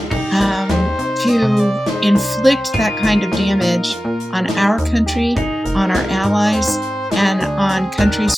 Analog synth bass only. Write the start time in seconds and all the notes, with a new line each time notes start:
0.12 C2
0.40 A#1
0.69 D#2
0.99 C3
1.27 G2
1.42 C3
2.15 C2
2.74 A#1
3.03 G1
3.32 D#2
3.61 A#2
3.91 F2
4.05 A#2
4.78 D#2
5.36 G#1
5.65 F1
5.95 C2
6.24 G#2
6.54 D#2
6.68 G#2
7.41 D2
7.98 D#2
8.28 C2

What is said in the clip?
um, to inflict that kind of damage on our country, on our allies, and on countries